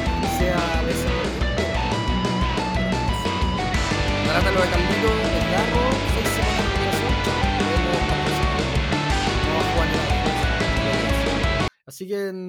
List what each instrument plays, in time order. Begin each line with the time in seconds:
0.06 picked electric bass E1, distorted electric guitar E3 B3, lead electric guitar A5, kick, crash
0.23 picked electric bass E1, distorted electric guitar E3 B3, lead electric guitar G5, snare
0.40 picked electric bass D2, distorted electric guitar E3 B3, lead electric guitar E5, kick, crash
0.57 picked electric bass B1, distorted electric guitar E3 B3 E4, lead electric guitar B4, snare
0.74 picked electric bass A1, distorted electric guitar E3 B3, kick, crash
0.90 picked electric bass E1, distorted electric guitar E3 B3, snare
1.07 picked electric bass B1, distorted electric guitar B2 F#3 B3, kick, crash
1.24 picked electric bass B1, distorted electric guitar B2 F#3, snare
1.41 picked electric bass B1, distorted electric guitar B2 F#3, lead electric guitar D5, kick, crash
1.57 picked electric bass E2, distorted electric guitar B2 F#3, lead electric guitar E5, snare
1.74 picked electric bass B1, distorted electric guitar B2 F#3 B3, lead electric guitar A5, kick, crash
1.91 picked electric bass A2, distorted electric guitar B2 F#3, lead electric guitar B5, snare
2.07 picked electric bass B2, distorted electric guitar B2 F#3, kick, crash
2.25 distorted electric guitar B2 F#3, snare
2.41 picked electric bass B1, distorted electric guitar B2 F#3 B3, kick, crash
2.56 picked electric bass B1, distorted electric guitar B2 F#3, lead electric guitar A5, snare
2.74 picked electric bass B1, distorted electric guitar B2 F#3, lead electric guitar E5, kick, crash
2.91 picked electric bass B1, distorted electric guitar B2 F#3, lead electric guitar A5, snare
3.08 picked electric bass A1, distorted electric guitar B2 F#3, lead electric guitar B5, kick, crash
3.25 picked electric bass F#2, distorted electric guitar B2 F#3 B3, snare
3.41 picked electric bass E2, distorted electric guitar B2 F#3, kick, crash
3.58 picked electric bass F#1, distorted electric guitar B2 F#3, lead electric guitar F#4 F#5, snare
3.73 picked electric bass G1, distorted electric guitar G2 D3 G3 B3 D4 G4, lead electric guitar E4 E5, kick, crash
3.91 picked electric bass G1, lead electric guitar D4 D5, snare
3.99 kick
4.07 picked electric bass G1, distorted electric guitar G2 D3 G3 B3 D4 G4, kick, ride
4.23 picked electric bass G1, distorted electric guitar G2 D3 G3 B3 D4 G4, snare
4.40 picked electric bass G1, distorted electric guitar G2 D3 G3 B3 D4 G4, lead electric guitar B3 B4, kick, ride
4.58 picked electric bass E1, snare
4.74 picked electric bass G1, distorted electric guitar G2 D3 G3 B3 D4 G4, lead electric guitar D4 D5, kick, ride
4.90 picked electric bass G2, distorted electric guitar G2 D3 G3 B3 D4 G4, lead electric guitar E4 E5, snare
5.07 picked electric bass A1, distorted electric guitar A2 E3 A3 C#4 E4, kick, ride
5.23 picked electric bass A1, snare
5.33 kick
5.41 picked electric bass A1, distorted electric guitar A2 E3 A3 C#4 E4, kick, ride
5.57 picked electric bass A1, distorted electric guitar E3 A3 C#4 E4, snare
5.61 distorted electric guitar A2
5.74 picked electric bass A1, distorted electric guitar A2 E3 A3 C#4 E4, kick, ride
5.91 picked electric bass G1, snare
6.08 picked electric bass F#1, distorted electric guitar A2 E3 A3 C#4 E4, kick, ride
6.25 picked electric bass G1, distorted electric guitar G2 D3 G3 B3 D4, lead electric guitar E4 E5, snare
6.42 picked electric bass G1, distorted electric guitar G2 D3 G3 B3 D4, lead electric guitar F#4 F#5, kick, crash
6.58 picked electric bass G1, lead electric guitar G4 G5, snare
6.67 kick
6.74 picked electric bass G1, distorted electric guitar G2 D3 G3 B3 D4, kick, ride
6.91 picked electric bass G1, distorted electric guitar G2 D3 G3 B3 D4, snare
7.08 picked electric bass G1, distorted electric guitar G2 D3 G3 B3 D4, lead electric guitar B4 B5, kick, ride
7.26 picked electric bass E1, snare
7.41 picked electric bass G1, distorted electric guitar G2 D3 G3 B3 D4, lead electric guitar G4 G5, kick, ride
7.58 distorted electric guitar G2 D3 G3 B3 D4, picked electric bass G2, lead electric guitar F#4 F#5, snare
7.76 picked electric bass D2, distorted electric guitar D3 F#3 A3 D4, kick, ride
7.93 picked electric bass D2, snare
8.01 kick
8.09 picked electric bass D2, distorted electric guitar D3 F#3 A3 D4, kick, ride
8.26 picked electric bass D2, distorted electric guitar D3 F#3 A3 D4, snare
8.43 picked electric bass D2, distorted electric guitar D3 F#3 A3 D4, kick, ride
8.59 picked electric bass C2, snare
8.75 picked electric bass D2, distorted electric guitar D3 F#3 A3 D4, kick, ride
8.92 picked electric bass D3, distorted electric guitar D3 F#3 A3 D4, lead electric guitar A4 A5, snare
9.10 picked electric bass G1, distorted electric guitar G2 D3 G3 B3 D4, lead electric guitar G4 G5, kick, crash
9.27 picked electric bass G1, lead electric guitar F#4 F#5, snare
9.35 kick
9.43 picked electric bass G1, distorted electric guitar G2 D3 G3 B3 D4, kick, ride
9.58 picked electric bass G1, distorted electric guitar G2 D3 G3 B3 D4, snare
9.77 picked electric bass G1, distorted electric guitar G2 D3 G3 B3 D4, lead electric guitar D4 D5, kick, ride
9.93 picked electric bass E1, snare
10.10 picked electric bass G1, distorted electric guitar G2 D3 G3 B3 D4, lead electric guitar F#4 F#5, kick, ride
10.26 picked electric bass B1, distorted electric guitar G2 D3 G3 B3 D4, lead electric guitar G4 G5, snare
10.43 picked electric bass A1, distorted electric guitar A2 E3 A3 C#4 E4, lead electric guitar F#4 F#5, kick, ride
10.60 picked electric bass A1, lead electric guitar E4 E5, snare
10.68 kick
10.76 picked electric bass A1, distorted electric guitar A2 E3 A3 C#4 E4, kick, ride
10.93 picked electric bass A1, distorted electric guitar A2 E3 A3 C#4 E4, snare
11.09 picked electric bass A1, distorted electric guitar A2 E3 A3 C#4 E4, lead electric guitar C#4 C#5, kick, ride
11.26 picked electric bass G1, snare
11.43 picked electric bass F#1, distorted electric guitar A2 E3 A3 C#4 E4, lead electric guitar E4 E5, kick, ride
11.60 picked electric bass G1, distorted electric guitar G2 D3 G3 B3 D4, lead electric guitar F#4 F#5, snare